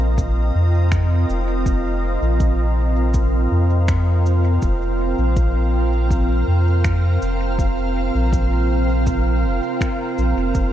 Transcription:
0.00 0.51 A#1 medium
0.00 10.72 C4 medium
0.00 10.72 F4 medium
0.00 10.72 A#4 medium
0.00 5.51 D#5 medium
0.18 kick medium
0.18 cabasa medium
0.55 1.25 F2 medium
0.92 finger snap medium
0.92 kick medium
0.92 cabasa medium
1.29 2.18 F1 medium
1.29 cabasa soft
1.66 kick loud
1.66 cabasa medium
2.21 3.48 A#1 medium
2.40 kick loud
2.40 cabasa medium
3.14 kick loud
3.14 cabasa medium
3.51 4.59 F2 medium
3.88 finger snap medium
3.88 kick loud
3.88 cabasa medium
4.26 cabasa soft
4.62 5.14 F1 medium
4.62 kick medium
4.62 cabasa medium
5.18 6.44 A#1 medium
5.29 10.72 F5 medium
5.36 kick loud
5.36 cabasa medium
6.11 kick loud
6.11 cabasa medium
6.47 7.18 F2 medium
6.84 finger snap medium
6.84 kick loud
6.84 cabasa medium
7.22 8.11 F1 medium
7.22 cabasa soft
7.59 kick loud
7.59 cabasa medium
8.14 9.45 A#1 loud
8.33 kick loud
8.33 cabasa medium
9.07 kick loud
9.07 cabasa medium
9.44 9.60 F1 medium
9.81 finger snap medium
9.81 kick loud
9.81 cabasa medium
10.18 10.34 A#1 medium
10.18 cabasa soft
10.36 10.53 F1 medium
10.55 10.72 F1 medium
10.55 kick loud
10.55 cabasa medium

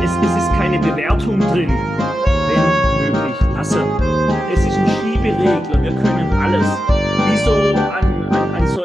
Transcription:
0.00 0.53 F2 medium
0.00 0.78 F4 medium
0.07 snare soft
0.22 0.35 G#3 medium
0.22 0.35 C4 soft
0.22 0.35 F4 medium
0.22 snare medium
0.51 0.89 D2 medium
0.51 kick medium
0.81 0.94 G#3 medium
0.81 0.94 C4 medium
0.81 0.94 F4 medium
0.81 snare medium
1.10 1.70 C#2 medium
1.10 kick medium
1.40 1.53 G#3 soft
1.40 1.53 C#4 soft
1.40 1.53 F4 medium
1.40 1.53 G#4 medium
1.40 snare medium
1.68 2.06 G#1 medium
1.68 1.99 A#4 medium
1.68 kick medium
1.97 2.11 G#3 medium
1.97 2.11 C#4 medium
1.97 2.11 F4 medium
1.97 2.24 C5 medium
1.97 snare medium
2.24 2.86 D#2 medium
2.24 3.08 C#5 loud
2.24 kick medium
2.56 2.68 A#3 medium
2.56 2.68 D#4 soft
2.56 2.68 G4 medium
2.56 snare medium
2.84 3.21 A1 medium
2.84 kick medium
3.13 3.26 A#3 medium
3.13 3.25 D#4 medium
3.13 3.26 G4 medium
3.13 snare medium
3.27 snare soft
3.41 4.01 G#1 medium
3.41 kick medium
3.71 3.83 C4 medium
3.71 3.83 D#4 medium
3.71 3.83 G#4 medium
3.71 3.97 G#4 medium
3.71 snare medium
3.99 4.36 D#2 medium
3.99 4.30 C5 loud
3.99 kick medium
4.28 4.41 C4 medium
4.28 4.41 D#4 medium
4.28 5.42 G4 medium
4.28 4.41 G#4 medium
4.28 snare medium
4.57 4.95 G1 medium
4.57 kick medium
4.86 4.99 C4 medium
4.86 4.99 D#4 soft
4.86 4.99 G4 medium
4.86 snare medium
5.15 5.53 G1 medium
5.15 kick medium
5.45 5.58 B3 medium
5.45 5.58 D4 medium
5.45 5.58 G4 medium
5.45 snare medium
5.74 6.33 C2 medium
5.74 kick medium
5.89 snare soft
6.03 6.16 C4 medium
6.03 6.16 D#4 soft
6.03 6.32 G4 medium
6.03 6.16 G4 medium
6.03 snare medium
6.30 6.69 G2 medium
6.30 6.61 A#4 medium
6.30 kick medium
6.59 6.73 C4 medium
6.59 6.73 D#4 medium
6.59 6.74 G4 medium
6.59 6.89 C5 medium
6.59 snare medium
6.88 7.48 G1 medium
6.88 7.71 D5 loud
6.88 kick medium
7.04 snare soft
7.18 7.30 B3 medium
7.18 7.30 D4 soft
7.18 7.31 G4 medium
7.18 snare medium
7.46 7.83 D2 medium
7.46 kick medium
7.74 7.87 B3 medium
7.74 7.87 D4 medium
7.74 7.87 G4 medium
7.74 snare medium
8.02 8.61 G1 medium
8.02 kick medium
8.31 8.44 C4 medium
8.31 8.44 D#4 soft
8.31 8.44 G4 medium
8.31 8.60 G4 medium
8.31 snare medium
8.59 8.76 C2 medium
8.59 8.76 A#4 medium
8.59 kick medium

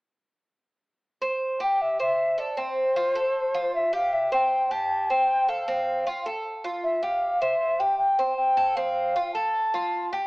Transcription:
1.22 1.59 C5 medium
1.60 1.98 G4 medium
1.60 1.83 G5 medium
1.81 2.00 E5 medium
2.00 2.37 C5 medium
2.00 2.41 E5 medium
2.38 2.57 A4 medium
2.38 2.60 D5 medium
2.57 2.95 C4 medium
2.57 3.74 C5 medium
2.96 3.15 F4 medium
3.15 3.53 A4 medium
3.54 3.92 F4 medium
3.75 3.92 E5 medium
3.93 4.31 G4 medium
3.93 4.14 F5 medium
4.13 4.32 E5 medium
4.32 4.70 C5 medium
4.32 4.73 G5 loud
4.71 5.09 G4 medium
4.71 5.12 A5 loud
5.10 5.47 C5 medium
5.10 5.51 G5 loud
5.48 5.67 A4 medium
5.48 6.26 F5 medium
5.68 6.05 C4 medium
6.07 6.25 F4 medium
6.26 6.63 A4 medium
6.64 7.02 F4 medium
6.83 7.04 E5 medium
7.03 7.40 G4 medium
7.03 7.42 F5 medium
7.41 7.79 C5 medium
7.41 7.81 E5 medium
7.79 8.18 G4 medium
7.79 7.97 G5 medium
7.98 8.35 G5 medium
8.19 8.57 C5 medium
8.36 8.77 G5 medium
8.57 8.76 A4 medium
8.75 9.15 C4 medium
8.75 9.33 F5 loud
9.16 9.35 F4 medium
9.34 9.73 A4 medium
9.34 10.08 A5 medium
9.74 10.12 F4 medium
10.13 10.26 G4 medium

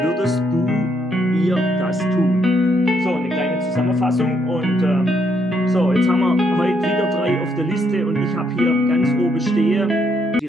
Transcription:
0.00 0.24 G#3 medium
0.00 2.42 B3 medium
0.00 1.56 D#4 soft
0.00 0.24 G#4 medium
0.24 2.44 B2 medium
0.68 2.88 D#3 soft
1.12 1.99 F#3 medium
1.56 3.30 D#4 soft
2.00 3.76 F#3 soft
2.44 5.94 B3 medium
2.88 3.76 A4 medium
3.31 3.76 D#4 soft
3.75 5.95 B2 medium
4.20 6.40 D#3 soft
4.63 5.51 F#3 medium
5.07 6.82 D#4 soft
5.52 7.28 F#3 medium
5.96 7.31 B3 medium
6.39 9.89 G#4 medium
6.83 7.28 D#4 medium
7.28 8.14 C#3 medium
7.71 9.45 G#3 soft
8.16 9.02 C#3 medium
8.59 10.33 B3 soft
9.03 10.39 C#3 medium
9.46 10.39 G#3 medium
9.90 10.39 E4 medium
10.34 10.39 B3 medium

